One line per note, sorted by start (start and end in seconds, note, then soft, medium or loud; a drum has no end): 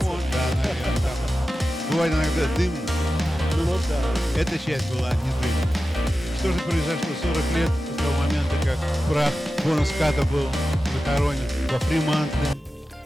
0.00 0.31 C2 loud
0.00 12.53 A#3 medium
0.00 12.53 C4 medium
0.00 12.53 C5 medium
0.00 5.11 F5 medium
0.00 kick loud
0.00 open hi-hat soft
0.20 open hi-hat soft
0.32 0.81 D#2 loud
0.32 0.52 A#3 medium
0.32 0.52 D4 medium
0.32 0.52 D#4 medium
0.32 0.52 G4 loud
0.32 snare soft
0.32 open hi-hat medium
0.52 kick loud
0.52 open hi-hat soft
0.64 snare loud
0.64 open hi-hat soft
0.84 1.26 A#1 loud
0.84 0.97 A#3 medium
0.84 0.97 D4 medium
0.84 0.96 D#4 medium
0.84 0.97 G4 loud
0.84 open hi-hat soft
0.96 kick loud
0.96 open hi-hat medium
1.16 open hi-hat soft
1.28 1.45 C2 loud
1.28 open hi-hat soft
1.48 1.56 C4 medium
1.48 snare medium
1.48 snare soft
1.48 open hi-hat soft
1.50 snare soft
1.54 snare soft
1.56 snare soft
1.58 2.07 A#3 medium
1.58 1.73 C4 medium
1.58 2.07 D4 medium
1.58 2.07 D#4 medium
1.58 2.07 G4 loud
1.58 kick medium
1.58 snare soft
1.58 open hi-hat medium
1.80 open hi-hat soft
1.92 snare loud
1.92 open hi-hat soft
2.11 2.22 C2 loud
2.11 2.85 A#3 medium
2.11 2.85 D4 medium
2.11 2.85 D#4 medium
2.11 2.85 G4 medium
2.11 open hi-hat soft
2.24 2.54 C2 loud
2.24 open hi-hat medium
2.44 2.62 A#3 medium
2.44 open hi-hat soft
2.56 kick loud
2.56 open hi-hat soft
2.75 open hi-hat soft
2.87 3.36 D#2 medium
2.87 3.11 A#3 medium
2.87 3.15 A#3 medium
2.87 3.15 D4 medium
2.87 3.15 D#4 medium
2.87 3.15 G4 loud
2.87 open hi-hat medium
3.07 open hi-hat soft
3.20 snare loud
3.20 open hi-hat soft
3.39 3.82 D#2 loud
3.39 3.52 A#3 medium
3.39 3.52 D4 medium
3.39 3.52 D#4 medium
3.39 3.52 G4 medium
3.39 open hi-hat soft
3.51 3.64 A#3 medium
3.51 kick loud
3.51 open hi-hat medium
3.71 3.79 A#3 medium
3.71 open hi-hat soft
3.73 open hi-hat soft
3.75 open hi-hat soft
3.77 open hi-hat soft
3.78 open hi-hat soft
3.80 open hi-hat soft
3.82 open hi-hat soft
3.83 4.47 A#1 loud
3.83 open hi-hat soft
4.03 4.11 A#3 medium
4.03 open hi-hat soft
4.15 4.28 A#3 medium
4.15 snare medium
4.15 open hi-hat medium
4.35 kick medium
4.35 snare soft
4.35 open hi-hat soft
4.47 snare loud
4.47 open hi-hat soft
4.67 open hi-hat soft
4.67 high tom medium
4.70 open hi-hat soft
4.73 open hi-hat soft
4.76 snare soft
4.76 open hi-hat soft
4.79 open hi-hat medium
4.79 mid tom medium
4.82 open hi-hat medium
4.84 open hi-hat soft
4.88 open hi-hat soft
4.91 open hi-hat soft
4.93 open hi-hat soft
4.96 mid tom medium
4.96 open hi-hat soft
4.99 open hi-hat soft
5.11 5.41 C2 medium
5.11 12.53 D5 medium
5.11 kick loud
5.11 open hi-hat soft
5.31 open hi-hat soft
5.42 5.92 D#2 loud
5.42 5.63 A#3 medium
5.42 5.63 D4 medium
5.42 5.63 D#4 medium
5.42 5.63 G4 loud
5.42 snare soft
5.42 open hi-hat medium
5.63 kick loud
5.63 open hi-hat soft
5.75 snare loud
5.75 open hi-hat soft
5.94 6.37 A#1 loud
5.94 6.07 A#3 medium
5.94 6.07 D4 medium
5.94 6.07 D#4 medium
5.94 6.07 G4 medium
5.94 open hi-hat soft
6.07 kick loud
6.07 open hi-hat medium
6.27 open hi-hat soft
6.39 6.55 C2 loud
6.39 open hi-hat soft
6.58 6.66 C4 medium
6.58 snare medium
6.58 open hi-hat soft
6.70 7.18 A#3 medium
6.70 6.83 C4 medium
6.70 7.18 D4 medium
6.70 7.18 D#4 medium
6.70 7.18 G4 loud
6.70 kick medium
6.70 open hi-hat medium
6.90 open hi-hat soft
7.03 snare loud
7.03 open hi-hat soft
7.22 7.33 C2 loud
7.22 7.95 A#3 medium
7.22 7.95 D4 medium
7.22 7.95 D#4 medium
7.22 7.95 G4 loud
7.22 open hi-hat soft
7.35 7.65 C2 loud
7.35 open hi-hat medium
7.54 7.73 A#3 medium
7.54 open hi-hat soft
7.66 kick loud
7.66 open hi-hat soft
7.86 open hi-hat soft
7.98 8.47 D#2 loud
7.98 8.22 A#3 medium
7.98 8.26 A#3 medium
7.98 8.26 D4 medium
7.98 8.26 D#4 medium
7.98 8.26 G4 loud
7.98 snare soft
7.98 open hi-hat medium
8.18 open hi-hat soft
8.30 snare loud
8.30 open hi-hat soft
8.50 9.11 D#2 loud
8.50 8.63 A#3 medium
8.50 8.63 D4 medium
8.50 8.63 D#4 medium
8.50 8.63 G4 medium
8.50 open hi-hat soft
8.62 kick loud
8.62 open hi-hat medium
8.82 9.00 F3 loud
8.88 open hi-hat soft
8.94 open hi-hat soft
9.14 open hi-hat soft
9.26 9.74 F3 loud
9.26 snare medium
9.26 open hi-hat medium
9.46 snare soft
9.46 open hi-hat soft
9.58 snare loud
9.58 open hi-hat soft
9.78 9.88 C2 loud
9.78 10.22 G3 loud
9.78 kick loud
9.84 open hi-hat soft
9.90 10.20 C2 loud
9.90 snare soft
9.90 open hi-hat medium
10.10 open hi-hat soft
10.22 10.52 C2 loud
10.22 kick loud
10.22 open hi-hat soft
10.41 open hi-hat soft
10.53 11.02 D#2 loud
10.53 10.74 A#3 medium
10.53 10.74 D4 medium
10.53 10.73 D#4 medium
10.53 10.73 G4 loud
10.53 snare soft
10.53 open hi-hat medium
10.73 kick loud
10.73 open hi-hat soft
10.86 snare loud
10.86 open hi-hat soft
11.05 11.47 A#1 loud
11.05 11.18 A#3 medium
11.05 11.18 D4 medium
11.05 11.18 D#4 medium
11.05 11.18 G4 medium
11.05 open hi-hat soft
11.17 kick loud
11.17 open hi-hat medium
11.37 open hi-hat soft
11.49 11.66 C2 loud
11.49 open hi-hat soft
11.69 11.77 C4 medium
11.69 snare medium
11.69 open hi-hat soft
11.81 12.28 A#3 medium
11.81 11.94 C4 medium
11.81 12.28 D4 medium
11.81 12.28 D#4 medium
11.81 12.28 G4 loud
11.81 kick medium
11.81 open hi-hat medium
12.01 open hi-hat soft
12.13 snare loud
12.13 open hi-hat soft
12.33 12.43 C2 loud
12.33 12.53 A#3 medium
12.33 12.53 D4 medium
12.33 12.53 D#4 medium
12.33 12.53 G4 loud
12.33 open hi-hat soft
12.45 12.53 C2 loud
12.45 open hi-hat medium